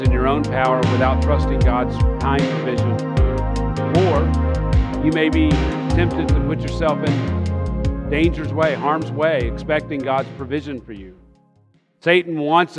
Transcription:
<<
  \new Staff \with { instrumentName = "Analog synth pad" } { \time 4/4 \key bes \dorian \tempo 4 = 77 <bes' c'' bes''>1~ | <bes' c'' bes''>1 | <bes aes' c'''>1~ | <bes aes' c'''>1 | }
  \new Staff \with { instrumentName = "Clean electric guitar" } { \time 4/4 \key bes \dorian << { r1 | r2 r8 c''16 ees''16 g''8 aes''8 | r1 | r2 r8 aes''8 f''8 g''8 | } \\ { <g' aes' bes' c''>16 r8 <g' aes' bes' c''>16 r2 <g' aes' bes' c''>8 r8 | <g' aes' bes' c''>16 r8 <g' aes' bes' c''>16 r2 <g' aes' bes' c''>8 r8 | <des' aes' c''>16 r8 <des' aes' ees''>8. r8 <des' aes' des''>8 r8. <des' aes' c''>16 r8 | <des' aes' c''>16 r8 <des' aes' des''>8. r8 <des' aes' c''>8 r8. <des' aes' c''>16 r8 | } >> }
  \new Staff \with { instrumentName = "Analog polysynth" } { \clef bass \time 4/4 \key bes \dorian <ees bes c'>8. <ees bes c'>8. <ees bes c'>2~ <ees bes c'>8 | <ees bes c'>8. <ees bes c'>8. <ees bes c'>2~ <ees bes c'>8 | <des f aes c''>8. <des f aes c''>8. <des f aes>2~ <des f aes>8 | <des f aes c''>8. <des f aes>8. <des f aes>2~ <des f aes>8 | }
  \new Staff \with { instrumentName = "Analog synth bass" } { \clef bass \time 4/4 \key bes \dorian aes,,8. r16 aes,16 ees,8 aes,,8 aes,,16 r16 ees,16 r8 aes,16 r16 | aes,,8. aes,16 aes,16 ees,8 aes,,8 aes,,16 r16 ees,16 c,16 r16 aes,16 ees,16 | bes,,8. r16 bes,16 f,8 bes,,8 bes,,16 r16 aes,16 r8 bes,16 r16 | bes,,8. bes,16 bes,16 f,8 bes,,8 bes,,16 r16 aes,16 r8 bes,16 r16 | }
  \new DrumStaff \with { instrumentName = "Drums" } \drummode { \time 4/4 <hh bd>8 hh16 hh16 <hh sn>8 hh16 hh16 <hh bd>8 <hh bd>16 hh16 <hh sn>8 hh16 hh16 | <hh bd>16 hh16 hh16 hh16 <hh sn>16 hh16 hh16 hh16 <hh bd sn>16 hh16 hh16 hh16 <hh sn>16 hh16 <hh bd>16 hh16 | <hh bd>8 hh16 hh16 <hh sn>16 hh16 hh16 hh16 <hh bd>8 <hh bd>16 hh16 <hh sn>8 hh16 hh16 | <hh bd>8 hh16 hh16 <hh sn>16 hh16 hh16 hh16 <hh bd sn>8 hh16 hh16 <hh sn>8 <hh bd>16 hh16 | }
>>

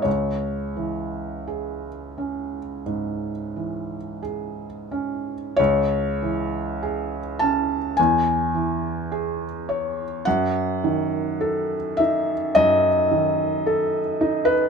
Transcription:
<<
  \new Staff \with { instrumentName = "Felt piano" } { \time 4/4 \key cis \minor \tempo 4 = 52 cis''2. r4 | cis''4. a''8 gis''2 | fis''4. e''8 dis''4.~ dis''16 b'16 | }
  \new Staff \with { instrumentName = "Felt piano" } { \clef bass \time 4/4 \key cis \minor cis,8 e8 gis'8 cis'8 gis,8 e8 gis'8 cis'8 | cis,8 e8 gis'8 cis'8 e,8 e8 gis'8 cis''8 | fis,8 dis8 a'8 dis'8 fis,8 dis8 a'8 dis'8 | }
>>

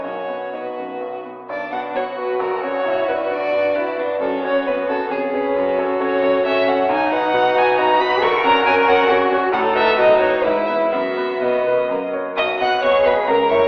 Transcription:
<<
  \new Staff \with { instrumentName = "Violin" } { \time 3/4 \key b \major \tempo 4 = 133 cis''4 b'4. r8 | \key b \minor d''8 fis''8 cis''8 b'8 ais'8 cis''8~ | cis''8 b'8 d''4. r8 | a'8 cis''8 b'8 a'8 gis'8 b'8~ |
b'8 a'8 cis''4 e''8 fis''8 | \key b \major gis''8 fis''4 gis''8 ais''8 b''8 | cis'''8 ais''8 gis''8 fis''8 r4 | fis''8 e''8 dis''8 cis''8 b'8 e''8 |
e''4 dis''4. r8 | dis'''8 fis'''8 cis'''8 b''8 ais''8 cis'''8 | }
  \new Staff \with { instrumentName = "Cello" } { \time 3/4 \key b \major cis'4 b4. r8 | \key b \minor r4 fis'2 | e'4 d'4 fis'4 | fis'2 gis'4 |
fis'2. | \key b \major dis'4 fis'2 | ais'2 fis'4 | a'4 fis'4 e'4 |
fis'2~ fis'8 r8 | fis'4 gis'4 ais'4 | }
  \new Staff \with { instrumentName = "Grand piano" } { \time 3/4 \key b \major b,,8 b8 dis'8 fis,8 b,,8 b8 | \key b \minor b,,8 <b fis'>8 <b fis'>8 <b fis'>8 ais,,8 <cis' fis'>8 | b,,8 <d' fis' b'>8 <d' fis' b'>8 <d' fis' b'>8 <d' fis' b'>8 <d' fis' b'>8 | fis,8 <cis' fis' cis''>8 <cis' fis' cis''>8 <cis' fis' cis''>8 eis,8 <cis' gis' cis''>8 |
fis,8 <cis' a' cis''>8 <cis' a' cis''>8 <cis' a' cis''>8 <cis' a' cis''>8 <cis' a' cis''>8 | \key b \major b,,8 <dis' fis' b'>8 <dis' fis' b'>8 <dis' fis' b'>8 <dis' fis' b'>8 <dis' fis' b'>8 | ais,,8 <cis' fis' cis''>8 <cis' fis' cis''>8 <cis' fis' cis''>8 <cis' fis' cis''>8 <cis' fis' cis''>8 | a,8 <dis' fis' b'>8 <dis' fis' b'>8 <dis' fis' b'>8 gis,8 <b e' b'>8 |
fis,8 <b fis' b'>8 <b fis' b'>8 <b fis' b'>8 fis,8 <ais fis' cis''>8 | b,,8 <b fis' dis''>8 <b fis' dis''>8 <b fis' dis''>8 cis,8 <ais e' e''>8 | }
  \new Staff \with { instrumentName = "Violin" } { \time 3/4 \key b \major fis'2~ fis'8 r8 | \key b \minor d'4 fis'4 fis'4~ | fis'2 e'8 d'8 | cis'4 b4 cis'4~ |
cis'4 cis'4 cis'4 | \key b \major dis'2. | fis'2. | dis'4 dis'4 e'4 |
b4 b4 ais8 r8 | dis''8 fis''8 cis''8 b'8 ais'8 cis''8 | }
>>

